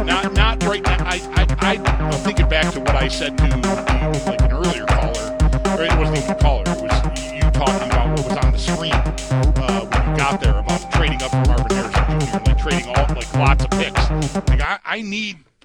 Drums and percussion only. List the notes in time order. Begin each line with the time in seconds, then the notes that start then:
0.10 open hi-hat
0.23 closed hi-hat
0.36 kick, closed hi-hat
0.61 open hi-hat
0.74 closed hi-hat
0.86 kick, clap, closed hi-hat
0.99 closed hi-hat
1.11 open hi-hat
1.24 closed hi-hat
1.36 kick, closed hi-hat
1.49 closed hi-hat
1.62 cross-stick, open hi-hat
1.87 kick, clap, closed hi-hat
2.12 open hi-hat
2.25 closed hi-hat
2.37 kick, closed hi-hat
2.62 open hi-hat
2.75 closed hi-hat
2.88 kick, clap, closed hi-hat
3.01 closed hi-hat
3.13 open hi-hat
3.26 closed hi-hat
3.38 kick, closed hi-hat
3.51 closed hi-hat
3.63 cross-stick, open hi-hat
3.76 clap
3.89 kick, clap, closed hi-hat
4.14 open hi-hat
4.27 closed hi-hat
4.39 kick, closed hi-hat
4.64 open hi-hat
4.77 closed hi-hat
4.89 kick, clap, closed hi-hat
5.02 closed hi-hat
5.15 open hi-hat
5.27 closed hi-hat
5.40 kick, closed hi-hat
5.53 closed hi-hat
5.65 cross-stick, open hi-hat
5.90 kick, clap, closed hi-hat
6.16 open hi-hat
6.28 closed hi-hat
6.41 kick, closed hi-hat
6.66 open hi-hat
6.79 closed hi-hat
6.91 kick, clap, closed hi-hat
7.04 closed hi-hat
7.16 open hi-hat
7.29 closed hi-hat
7.41 kick, closed hi-hat
7.54 closed hi-hat
7.67 cross-stick, open hi-hat
7.79 clap
7.92 kick, clap, closed hi-hat
8.17 open hi-hat
8.30 closed hi-hat
8.42 kick, closed hi-hat
8.68 open hi-hat
8.80 closed hi-hat
8.93 kick, clap, closed hi-hat
9.06 closed hi-hat
9.18 open hi-hat
9.31 closed hi-hat
9.43 kick, closed hi-hat
9.56 closed hi-hat
9.68 cross-stick, open hi-hat
9.94 kick, clap, closed hi-hat
10.19 open hi-hat
10.32 closed hi-hat
10.44 kick, closed hi-hat
10.69 open hi-hat
10.82 closed hi-hat
10.94 kick, clap, closed hi-hat
11.07 closed hi-hat
11.20 open hi-hat
11.32 closed hi-hat
11.45 kick, closed hi-hat
11.58 closed hi-hat
11.70 cross-stick, open hi-hat
11.83 clap
11.95 kick, clap, closed hi-hat
12.20 open hi-hat
12.33 closed hi-hat
12.46 kick, closed hi-hat
12.71 open hi-hat
12.84 closed hi-hat
12.96 kick, clap, closed hi-hat
13.09 closed hi-hat
13.21 open hi-hat
13.34 closed hi-hat
13.47 kick, closed hi-hat
13.59 closed hi-hat
13.72 cross-stick, open hi-hat
13.97 kick, clap, closed hi-hat
14.22 open hi-hat
14.35 closed hi-hat
14.47 kick, closed hi-hat
14.60 closed hi-hat